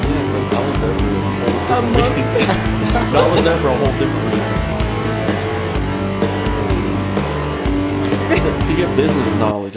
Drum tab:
HH |o-o-o-o-|o-o-o-o-|o-o-o-o-|o-o-o-o-|
SD |--o---o-|--o---o-|--o---o-|--o---o-|
BD |o--oo---|o--oo---|o--oo---|o--oo---|

HH |o-o-o-o-|
SD |--o---o-|
BD |o--oo---|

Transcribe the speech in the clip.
Yeah, but I was there for a whole different month? reason. no, I was there for a whole different reason. You were for I the left for a ladies. month. to, to get business knowledge.